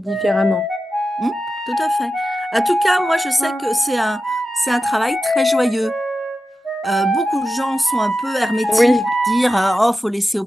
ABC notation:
X:1
M:4/4
L:1/16
Q:1/4=74
K:G#m
V:1 name="Flute"
d e2 f g2 a2 g2 f2 g2 f2 | C g2 a b a2 g f e2 d c3 z | d =g2 ^g a2 b2 a2 g2 b2 a2 |]